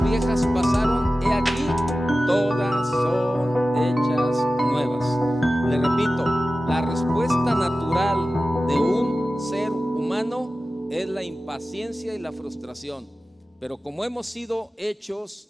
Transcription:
0.00 0.44 E1 loud
0.00 0.42 E2 medium
0.00 0.63 B2 medium
0.00 0.62 B3 medium
0.00 0.20 G4 medium
0.00 0.41 B5 medium
0.21 1.26 B3 medium
0.21 0.83 G4 medium
0.21 closed hi-hat medium
0.42 0.72 B1 loud
0.42 0.83 E2 medium
0.42 1.04 B5 loud
0.42 closed hi-hat medium
0.63 1.67 B2 medium
0.63 1.25 B3 medium
0.63 0.83 D6 medium
0.63 closed hi-hat medium
0.74 1.04 E1 loud
0.74 closed hi-hat medium
0.84 1.24 E2 medium
0.84 1.45 G4 medium
0.84 1.23 E6 medium
1.05 2.05 E1 loud
1.05 1.66 B5 medium
1.26 1.67 E2 medium
1.26 1.87 B3 medium
1.26 2.05 B5 medium
1.46 2.09 G4 medium
1.46 clap loud
1.57 closed hi-hat medium
1.67 2.09 E2 medium
1.67 2.09 B5 medium
1.78 closed hi-hat medium
1.88 2.09 B3 medium
1.88 closed hi-hat medium
2.09 2.50 B2 medium
2.09 2.71 D4 loud
2.09 2.48 F#6 loud
2.30 3.34 D3 medium
2.30 2.91 B4 medium
2.51 2.92 B2 medium
2.51 3.12 A5 medium
2.51 2.71 D6 medium
2.72 3.33 D4 medium
2.72 2.92 E6 medium
2.93 3.33 B2 medium
2.93 3.54 B4 loud
2.93 3.32 D6 medium
3.13 3.75 A5 medium
3.34 3.75 B2 medium
3.34 3.95 D4 medium
3.55 4.59 B3 medium
3.55 4.17 B4 medium
3.76 4.16 B2 medium
3.76 4.37 A5 loud
3.97 5.01 D3 medium
3.97 4.58 D4 medium
3.97 4.16 C6 medium
4.18 4.57 B2 medium
4.18 4.79 B4 medium
4.18 4.57 D6 medium
4.38 5.00 A5 medium
4.59 4.99 B2 medium
4.59 5.21 D4 medium
4.59 4.98 B5 medium
4.80 5.42 B4 medium
5.00 5.42 B2 medium
5.00 5.42 A5 medium
5.22 5.42 B3 medium
5.22 5.42 D4 medium
5.42 5.83 E2 medium
5.42 6.04 B3 loud
5.42 5.82 G6 loud
5.63 6.67 B2 medium
5.63 6.25 G4 medium
5.84 6.25 E2 medium
5.84 6.46 B5 medium
5.84 6.04 E6 medium
6.05 6.66 B3 medium
6.05 6.25 F#6 medium
6.26 6.66 E2 medium
6.26 6.87 G4 medium
6.26 6.65 E6 medium
6.47 7.08 B5 medium
6.67 7.07 E2 medium
6.67 7.29 B3 medium
6.88 7.92 B3 medium
6.88 7.50 G4 medium
7.09 7.49 E2 medium
7.09 7.70 B5 medium
7.30 8.34 B2 medium
7.30 7.91 B3 medium
7.30 7.50 D6 medium
7.51 7.91 E2 medium
7.51 8.12 G4 medium
7.51 7.90 E6 medium
7.72 8.33 B5 medium
7.92 8.33 E2 medium
7.92 8.54 B3 medium
7.92 8.72 B5 medium
8.13 8.76 G4 medium
8.34 8.76 E2 medium
8.34 8.76 B5 medium
8.55 8.69 B3 medium
8.55 8.76 B3 medium
8.70 12.57 D3 medium
8.70 12.60 F#3 medium
8.70 12.57 B3 medium
8.76 12.65 A3 medium
8.76 12.63 D4 medium
8.76 9.97 B5 medium
8.82 12.69 B3 medium
8.82 12.69 A4 medium

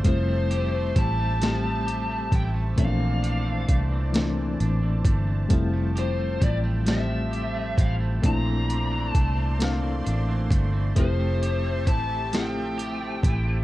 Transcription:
0.00 0.14 A#2 medium
0.00 1.03 G3 medium
0.00 0.27 A3 medium
0.00 0.14 D4 medium
0.00 2.74 C5 medium
0.05 0.92 F1 loud
0.05 1.41 F3 medium
0.05 1.04 A3 medium
0.05 1.05 C4 medium
0.05 1.06 E4 medium
0.05 2.75 G4 medium
0.05 0.99 C5 loud
0.05 2.75 E5 medium
0.05 8.19 A5 loud
0.05 kick medium
0.05 closed hi-hat medium
0.27 0.74 A3 medium
0.51 1.85 G4 medium
0.51 closed hi-hat medium
0.74 1.19 A3 medium
0.96 2.29 A1 medium
0.96 2.32 E4 medium
0.96 2.38 A5 loud
0.96 kick loud
0.96 closed hi-hat medium
1.19 1.63 A3 medium
1.40 3.00 F3 medium
1.40 2.40 G3 medium
1.40 2.41 A3 medium
1.40 2.41 C4 medium
1.40 snare loud
1.40 closed hi-hat medium
1.44 2.42 G4 medium
1.64 2.09 A3 medium
1.86 2.87 G4 medium
1.86 closed hi-hat medium
2.10 2.54 A3 medium
2.32 2.74 A1 medium
2.32 3.22 E4 medium
2.32 2.47 G5 loud
2.32 kick loud
2.32 closed hi-hat medium
2.54 3.69 A3 medium
2.76 3.65 A#1 loud
2.76 4.14 A#2 medium
2.76 3.76 E3 medium
2.76 5.48 E3 medium
2.76 3.77 A3 medium
2.76 3.78 C4 medium
2.76 5.48 C5 medium
2.76 5.48 D5 medium
2.76 3.77 F5 medium
2.76 kick loud
2.76 closed hi-hat medium
2.80 2.85 C#4 medium
2.87 3.81 D4 medium
3.00 3.45 E3 medium
3.23 4.59 D4 medium
3.23 closed hi-hat medium
3.46 3.92 E3 medium
3.69 4.56 C2 medium
3.69 5.05 A3 medium
3.69 kick medium
3.69 closed hi-hat medium
3.92 4.37 E3 medium
4.13 5.60 A#2 medium
4.13 5.13 E3 medium
4.13 5.13 A3 medium
4.13 5.14 C4 medium
4.13 snare loud
4.13 closed hi-hat medium
4.17 5.15 D4 medium
4.37 4.82 E3 medium
4.60 5.01 A1 medium
4.60 5.60 D4 medium
4.60 closed hi-hat medium
4.83 5.28 E3 medium
5.05 5.47 G1 medium
5.05 5.73 A3 medium
5.05 kick loud
5.05 closed hi-hat medium
5.28 5.50 E3 medium
5.49 6.38 F1 loud
5.49 6.86 F3 medium
5.49 8.21 F3 medium
5.49 6.49 G3 medium
5.49 6.50 A3 medium
5.49 6.50 C4 medium
5.49 13.63 C5 medium
5.49 8.21 G5 medium
5.49 kick loud
5.49 closed hi-hat medium
5.53 6.51 E4 loud
5.73 6.18 A3 medium
5.95 7.30 G4 medium
5.95 6.43 C5 medium
5.95 closed hi-hat medium
6.18 6.63 A3 medium
6.41 7.74 A1 loud
6.41 7.77 E4 medium
6.41 6.55 D5 medium
6.41 kick loud
6.41 closed hi-hat medium
6.64 7.08 A3 medium
6.86 8.45 F3 medium
6.86 7.85 G3 medium
6.86 7.86 A3 medium
6.86 7.87 C4 medium
6.86 7.80 E5 medium
6.86 snare loud
6.86 closed hi-hat medium
6.90 7.88 G4 medium
7.09 7.54 A3 medium
7.31 8.32 G4 medium
7.31 closed hi-hat medium
7.54 8.00 A3 medium
7.78 8.19 A1 medium
7.78 8.69 E4 medium
7.78 7.92 F5 loud
7.78 kick loud
7.78 closed hi-hat medium
8.00 9.14 A3 medium
8.22 9.10 A#1 loud
8.22 9.59 A#2 medium
8.22 9.22 A3 medium
8.22 10.93 A3 medium
8.22 9.23 C4 medium
8.22 9.23 D4 medium
8.22 10.93 D5 medium
8.22 9.11 A#5 medium
8.22 10.93 C6 loud
8.22 kick loud
8.22 closed hi-hat medium
8.26 9.24 E4 medium
8.46 8.91 E3 medium
8.69 10.03 D4 medium
8.69 closed hi-hat medium
8.91 9.37 E3 medium
9.11 10.50 A3 medium
9.11 9.57 A5 medium
9.11 kick loud
9.11 closed hi-hat medium
9.15 10.01 C2 loud
9.37 9.81 E3 medium
9.59 11.05 A#2 medium
9.59 10.58 A3 medium
9.59 10.59 C4 medium
9.59 10.60 D4 medium
9.59 snare loud
9.59 closed hi-hat medium
9.63 10.60 F5 medium
9.82 10.28 E3 medium
10.04 10.47 A1 medium
10.04 11.05 D4 medium
10.04 closed hi-hat medium
10.28 10.72 E3 medium
10.50 10.92 G1 medium
10.50 11.19 A3 medium
10.50 kick loud
10.50 closed hi-hat medium
10.73 10.95 E3 medium
10.95 11.88 F1 medium
10.95 12.32 F3 medium
10.95 11.95 A3 medium
10.95 11.96 C4 medium
10.95 11.96 E4 medium
10.95 13.63 G4 medium
10.95 11.84 C5 loud
10.95 13.63 E5 medium
10.95 13.63 A5 loud
10.95 kick loud
10.95 closed hi-hat medium
11.00 11.97 G4 medium
11.19 11.64 A3 medium
11.42 12.77 G4 medium
11.42 closed hi-hat medium
11.65 12.09 A3 medium
11.87 13.20 A1 medium
11.87 13.23 E4 medium
11.87 12.34 A5 loud
11.87 kick medium
11.87 closed hi-hat medium
12.10 12.54 A3 medium
12.32 13.63 F3 medium
12.32 13.31 A3 medium
12.32 13.32 C4 medium
12.32 13.33 E4 medium
12.32 13.63 G5 loud
12.32 snare loud
12.32 closed hi-hat medium
12.36 13.33 G4 medium
12.55 13.01 A3 medium
12.78 13.63 G4 medium
12.78 closed hi-hat medium
13.01 13.46 A3 medium
13.23 13.63 A1 loud
13.23 13.63 E4 medium
13.23 kick loud
13.23 closed hi-hat medium
13.47 13.63 A3 medium

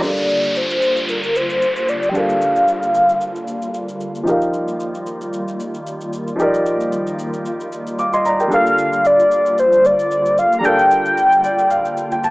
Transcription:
0.00 4.23 D3 medium
0.00 2.09 G3 medium
0.00 12.31 G3 medium
0.00 12.31 A#3 medium
0.00 2.10 D4 medium
0.00 4.23 F4 medium
0.00 2.11 A4 medium
0.00 0.16 D5 medium
0.00 0.58 D5 medium
0.00 0.16 A#5 medium
0.00 downlifter medium
0.00 shaker medium
0.05 2.12 A#4 medium
0.05 2.13 F5 medium
0.17 shaker medium
0.29 shaker medium
0.43 shaker soft
0.55 1.11 C5 medium
0.55 shaker medium
0.70 shaker medium
0.82 shaker medium
0.97 shaker soft
1.09 1.36 A#4 medium
1.09 shaker medium
1.24 shaker soft
1.36 1.91 C5 loud
1.36 shaker medium
1.50 shaker medium
1.62 shaker medium
1.76 shaker medium
1.88 2.11 D5 medium
1.88 shaker medium
2.03 shaker soft
2.09 4.21 G3 medium
2.09 2.17 G5 medium
2.13 4.22 D4 medium
2.13 4.23 A4 medium
2.13 4.24 A#4 medium
2.13 3.75 F5 loud
2.13 shaker medium
2.19 4.25 F5 medium
2.29 shaker soft
2.42 shaker medium
2.56 shaker soft
2.68 shaker medium
2.83 shaker medium
2.95 shaker loud
3.09 shaker medium
3.21 shaker medium
3.36 shaker soft
3.48 shaker medium
3.62 shaker medium
3.74 shaker medium
3.89 shaker medium
4.01 shaker medium
4.15 shaker soft
4.23 8.48 D#3 medium
4.23 6.34 F3 medium
4.23 6.35 D#4 medium
4.23 12.31 F4 medium
4.23 6.36 G4 medium
4.23 shaker medium
4.29 6.37 A#4 medium
4.29 6.38 F5 medium
4.42 shaker medium
4.54 shaker medium
4.68 shaker soft
4.80 shaker medium
4.95 shaker medium
5.07 shaker medium
5.21 shaker soft
5.33 shaker medium
5.48 shaker soft
5.60 shaker medium
5.74 shaker medium
5.87 shaker medium
6.01 shaker medium
6.13 shaker medium
6.27 shaker soft
6.36 8.46 F3 medium
6.36 8.47 D#4 medium
6.36 8.48 G4 medium
6.36 shaker medium
6.42 7.97 A#4 medium
6.42 7.98 D5 medium
6.54 shaker medium
6.66 shaker medium
6.80 shaker soft
6.92 shaker medium
7.07 shaker medium
7.19 shaker medium
7.33 shaker medium
7.46 shaker medium
7.60 shaker soft
7.72 shaker medium
7.87 shaker medium
7.99 8.13 F5 soft
7.99 8.13 D6 medium
7.99 shaker medium
8.13 8.25 D#5 medium
8.13 8.25 C6 medium
8.13 shaker medium
8.25 8.40 D5 medium
8.25 8.39 A#5 medium
8.25 shaker medium
8.40 8.52 A#4 medium
8.40 8.65 G5 medium
8.40 shaker soft
8.48 12.31 D3 medium
8.48 10.58 G3 medium
8.48 10.59 D4 medium
8.48 10.60 A4 medium
8.48 shaker medium
8.53 10.61 A#4 medium
8.53 9.08 F5 medium
8.53 10.62 F5 medium
8.66 shaker medium
8.78 shaker medium
8.93 shaker soft
9.05 9.61 D5 medium
9.05 shaker medium
9.20 shaker medium
9.31 shaker medium
9.46 shaker medium
9.58 9.87 C5 medium
9.58 shaker medium
9.73 shaker soft
9.85 10.40 D5 loud
9.85 shaker medium
9.99 shaker medium
10.11 shaker medium
10.26 shaker medium
10.38 10.58 F5 medium
10.38 shaker medium
10.52 shaker soft
10.59 12.31 G3 medium
10.59 12.31 D4 medium
10.59 10.66 A#5 medium
10.64 12.31 A4 medium
10.64 12.31 A#4 medium
10.64 12.24 G5 loud
10.64 shaker medium
10.68 11.69 F5 medium
10.79 shaker medium
10.91 shaker medium
11.06 shaker soft
11.17 shaker medium
11.32 shaker medium
11.44 11.69 D5 medium
11.44 shaker medium
11.59 shaker medium
11.71 12.09 F5 medium
11.71 shaker medium
11.85 shaker soft
11.97 shaker medium
12.12 12.23 G5 medium
12.12 shaker medium
12.24 12.31 A5 medium
12.24 shaker medium

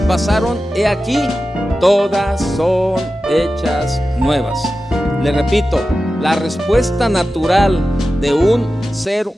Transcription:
0.00 0.42 D#2 medium
0.00 0.42 D3 medium
0.00 0.42 F3 medium
0.00 0.42 G3 medium
0.00 0.42 A3 medium
0.00 0.30 F4 medium
0.00 0.30 G4 medium
0.00 0.31 D5 medium
0.00 brush sweep soft
0.00 kick soft
0.29 1.11 F4 medium
0.29 0.86 G4 medium
0.29 0.73 C5 medium
0.29 kick medium
0.29 ride medium
0.43 0.83 E2 medium
0.43 hi-hat pedal soft
0.71 0.85 D5 medium
0.85 1.66 A#1 medium
0.85 1.67 G4 medium
0.85 1.15 A4 medium
0.85 1.00 D#5 medium
0.85 brush sweep soft
0.85 kick soft
1.00 1.14 E5 medium
1.15 1.67 A4 medium
1.15 1.68 D5 medium
1.15 1.55 F5 loud
1.29 snare medium
1.29 hi-hat pedal medium
1.55 1.68 D3 medium
1.55 1.68 E3 medium
1.55 1.69 G3 medium
1.55 1.69 A#3 medium
1.55 1.61 F5 medium
1.70 2.22 E2 medium
1.70 2.51 G4 medium
1.70 2.13 A#4 medium
1.70 1.76 E5 medium
1.70 brush sweep soft
1.70 kick soft
1.99 2.04 D5 medium
2.12 2.93 A#4 medium
2.12 2.52 D5 medium
2.12 2.92 G5 medium
2.12 snare medium
2.12 hi-hat pedal medium
2.26 2.39 D2 medium
2.40 2.53 G#1 medium
2.40 2.53 C#3 medium
2.40 2.53 E3 medium
2.40 2.53 G3 medium
2.40 2.53 A#3 medium
2.40 snare soft
2.54 3.19 A1 medium
2.54 brush sweep soft
2.54 kick soft
2.96 3.24 E5 medium
2.96 snare medium
2.96 hi-hat pedal medium
3.23 4.05 F4 medium
3.23 3.67 A4 medium
3.23 3.63 D5 loud
3.23 muted upright bass stroke soft
3.38 3.77 D2 medium
3.38 brush sweep soft
3.38 kick soft
3.65 4.47 A4 medium
3.65 4.22 C5 medium
3.65 4.18 F5 loud
3.65 snare medium
3.65 ride medium
3.79 4.18 C2 medium
3.79 hi-hat pedal medium
4.21 5.01 A1 medium
4.21 5.02 C5 medium
4.21 4.90 F5 medium
4.21 4.47 A5 medium
4.21 brush sweep soft
4.21 kick soft
4.50 4.55 A#5 medium
4.64 4.92 A5 loud
4.64 snare medium
4.64 hi-hat pedal medium
4.91 5.44 D#3 medium
4.91 5.44 G3 medium
4.91 5.45 A#3 medium
4.91 5.45 D4 medium
4.91 5.34 A#4 medium
4.91 5.30 F5 loud
4.91 kick medium
4.91 snare soft
5.05 5.71 C2 medium
5.05 brush sweep medium
5.05 kick soft
5.34 5.86 A#4 medium
5.34 5.77 F5 loud
5.47 snare medium
5.47 hi-hat pedal medium
5.73 5.87 F#2 medium
5.73 6.56 F#4 medium
5.73 6.56 A4 medium
5.73 6.30 D#5 loud
5.73 snare soft
5.89 6.69 F2 medium
5.89 6.53 F#3 medium
5.89 6.53 A3 medium
5.89 6.53 C4 medium
5.89 6.54 D#4 medium
5.89 brush sweep soft
5.89 kick soft
6.31 6.57 D#5 medium
6.31 snare medium
6.31 hi-hat pedal medium
6.59 6.72 D5 medium
6.59 snare soft
6.73 7.25 A#1 medium
6.73 7.53 F4 medium
6.73 7.54 A4 medium
6.73 7.38 C5 medium
6.73 brush sweep medium
6.73 kick soft
7.16 snare medium
7.16 hi-hat pedal medium
7.29 7.42 D2 medium
7.42 7.55 A1 medium
7.42 7.56 D5 medium
7.42 snare soft
7.57 8.22 F1 medium
7.57 8.21 F3 medium
7.57 8.21 A3 medium
7.57 8.20 C4 medium
7.57 8.21 D4 medium
7.57 8.38 F4 medium
7.57 8.37 A4 medium
7.57 8.23 C5 medium
7.57 brush sweep soft
7.57 kick soft
7.99 snare medium
7.99 hi-hat pedal medium
8.25 8.40 A#4 medium
8.25 muted upright bass stroke soft
8.25 snare soft
8.40 9.05 A1 medium
8.40 9.05 C4 medium
8.40 9.05 D#4 medium
8.40 8.79 A4 medium
8.40 brush sweep medium
8.40 kick soft
8.82 snare medium
8.82 hi-hat pedal medium

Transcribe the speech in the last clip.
pasaron, he aquí, todas son hechas nuevas. Le repito, la respuesta natural de un ser